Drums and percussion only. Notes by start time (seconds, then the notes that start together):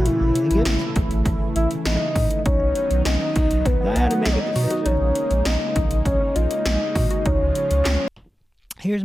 0.06 closed hi-hat
0.35 closed hi-hat
0.51 closed hi-hat
0.65 snare, closed hi-hat
0.96 kick, closed hi-hat
1.11 closed hi-hat
1.25 kick, closed hi-hat
1.56 closed hi-hat
1.71 closed hi-hat
1.85 snare, closed hi-hat
2.16 kick, open hi-hat
2.31 closed hi-hat
2.46 kick, closed hi-hat
2.75 closed hi-hat
2.91 closed hi-hat
3.05 snare, closed hi-hat
3.36 kick, closed hi-hat
3.51 closed hi-hat
3.65 kick, closed hi-hat
3.96 closed hi-hat
4.11 closed hi-hat
4.25 snare, closed hi-hat
4.56 open hi-hat
4.71 closed hi-hat
4.86 closed hi-hat
5.15 closed hi-hat
5.31 closed hi-hat
5.45 snare, closed hi-hat
5.76 kick, closed hi-hat
5.91 closed hi-hat
6.05 kick, closed hi-hat
6.36 closed hi-hat
6.51 closed hi-hat
6.66 snare, closed hi-hat
6.95 kick, open hi-hat
7.11 closed hi-hat
7.26 kick, closed hi-hat
7.55 closed hi-hat
7.71 closed hi-hat
7.85 snare, clap, closed hi-hat